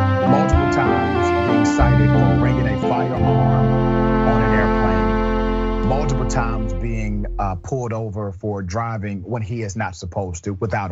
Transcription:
Already playing: upright bass G2, trumpet C4, violin section C4
0.21 nylon-string guitar C3 G3 C4 E4 G4
0.27 trumpet E4
0.52 upright bass F2, violin section D4
0.56 trumpet F4
0.85 nylon-string guitar F3 C4 F4 A4, trumpet G4
1.16 trumpet F4
1.48 nylon-string guitar F3 C4 F4 A4, trumpet D4
1.79 upright bass C2
2.13 nylon-string guitar F3 C4 F4 A4
2.47 violin section C4
2.82 nylon-string guitar F3 C4 F4 A4
3.13 upright bass F1, nylon-string guitar F3, trumpet A3
3.17 violin section C4, nylon-string guitar C4
3.23 nylon-string guitar F4
3.27 nylon-string guitar A4

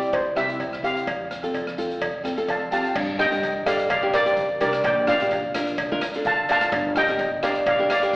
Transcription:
Already playing: upright bass C2, nylon-string guitar C4 E4 G4, steel pan D5
0.02 closed hi-hat
0.13 steel pan C5, kick, closed hi-hat, cowbell
0.36 upright bass C2, nylon-string guitar C4 E4 G4, steel pan E5, cross-stick, closed hi-hat
0.48 nylon-string guitar C4 E4 G4, closed hi-hat
0.60 kick, closed hi-hat, cowbell
0.73 cross-stick
0.83 nylon-string guitar C4 E4 G4, steel pan F5, closed hi-hat
0.96 closed hi-hat
1.07 upright bass F2, kick, closed hi-hat, cowbell
1.31 cross-stick, closed hi-hat
1.43 upright bass F2, nylon-string guitar C4 F4 A4, closed hi-hat
1.54 kick, closed hi-hat, cowbell
1.67 cross-stick
1.78 nylon-string guitar C4 F4 A4, closed hi-hat
1.91 closed hi-hat
2.01 kick, closed hi-hat, cowbell
2.24 upright bass F2, nylon-string guitar C4 F4 A4, cross-stick, closed hi-hat
2.37 nylon-string guitar C4 F4 A4, closed hi-hat
2.48 steel pan F5 A5, kick, closed hi-hat, cowbell
2.71 nylon-string guitar C4 F4 G4, steel pan F5 A5, closed hi-hat
2.84 closed hi-hat
2.95 upright bass G2, kick, crash, cowbell
3.19 nylon-string guitar D4 G4 A#4, steel pan D#5 G5, cross-stick, closed hi-hat
3.31 upright bass G2, nylon-string guitar D4 G4 A#4, closed hi-hat
3.43 kick, closed hi-hat, cowbell
3.66 nylon-string guitar D4 G4 A4, steel pan D5 F5, cross-stick, closed hi-hat, cowbell
3.79 closed hi-hat
3.90 steel pan D5 F5, kick, closed hi-hat, cowbell
4.02 nylon-string guitar D4 G4 A#4
4.14 steel pan A#4 D5, cross-stick, closed hi-hat, cowbell
4.25 nylon-string guitar D4 G4 C5, closed hi-hat
4.37 kick, closed hi-hat
4.60 upright bass C2, nylon-string guitar D4 G4 A#4, steel pan A#4 D5, closed hi-hat, cowbell
4.73 cross-stick, closed hi-hat
4.84 upright bass A#1, steel pan D5 G5, kick, closed hi-hat, cowbell
5.07 nylon-string guitar D4 F4 A#4, steel pan D5 F5, cross-stick, closed hi-hat
5.20 upright bass A#1, nylon-string guitar D4 F4 G4, closed hi-hat
5.31 kick, closed hi-hat, cowbell
5.55 nylon-string guitar D4 F4 A#4, cross-stick, closed hi-hat, cowbell
5.67 closed hi-hat
5.78 kick, closed hi-hat, cowbell
5.91 nylon-string guitar D4 F4 A#4
6.01 cross-stick, closed hi-hat, cowbell
6.14 nylon-string guitar D4 F4 A4, closed hi-hat
6.25 steel pan F5 A5, kick, closed hi-hat
6.49 upright bass A1, nylon-string guitar D4 F4 A#4, steel pan F5 A5, closed hi-hat, cowbell
6.61 cross-stick, closed hi-hat
6.72 upright bass G1, kick, closed hi-hat, cowbell
6.96 nylon-string guitar D4 G4 A#4, steel pan D#5 G5, cross-stick, closed hi-hat
7.08 upright bass G1, nylon-string guitar D4 G4 A#4, closed hi-hat
7.19 kick, closed hi-hat, cowbell
7.43 nylon-string guitar D4 G4 A#4, steel pan D5 F5, cross-stick, closed hi-hat, cowbell
7.55 closed hi-hat
7.66 steel pan D5 F5, kick, closed hi-hat, cowbell
7.79 nylon-string guitar D4 G4 A#4
7.90 steel pan D5 F5, cross-stick, closed hi-hat, cowbell
8.02 nylon-string guitar D4 G4 A#4, closed hi-hat

